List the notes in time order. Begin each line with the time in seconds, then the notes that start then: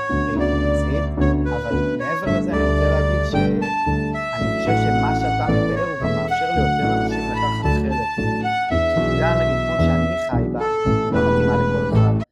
Already playing: C#5
0.09 D2 D3 B3 C#4 F#4
0.34 D2 C#3 D3 B3 F#4
0.40 D5
0.93 D5
1.17 D2 D3 B3 C#4 F#4 C#5
1.45 B4
1.70 D2 D3 B3 C#4 F#4
2.00 C#5
2.26 G1 G2 G3 A3 D4 A4 E5
2.51 D2 D3 G3 A3 D4 D5
2.55 A4
3.32 G1 G2 G3 A3 D4 A4 G5
3.61 A5
3.86 D2 D3 G3 A3 D4 A4
4.14 E5
4.39 A1 A2 F#3 A3 D4 A4
4.64 A1 A2 F#3 A3 D4 F#5
4.69 A4
5.21 F#5
5.47 A1 A2 E3 B3 C#4 A4 D5
5.72 C#5
6.00 E1 E2 E3 B3 C#4 A4 E5
6.28 F#5
6.55 D2 D3 F#3 A3 D4 A4
6.81 A1 A2 F#3 A3 D4 A4
7.10 A5
7.35 B5
7.62 D2 D3 F#3 A3 D4 A4 A5
7.89 A5
8.17 A1 A2 F#3 A3 D4 A4
8.43 F#5
8.69 E2 E3 B3 D4 G#4 E5
8.96 B1 B2 E3 B3 D4 G#4
9.78 E2 E3 B3 D4 G#4
10.32 B1 B2 E3 B3 D4 G#4
10.59 A4
10.85 A1 A2 E3 A3 C#4 G4
11.10 E1 E2 E3 A3 C#4 B4
11.15 G4 B4
11.91 A1 A2 E3 A3 C#4 G4 A4
11.96 A4
12.20 E5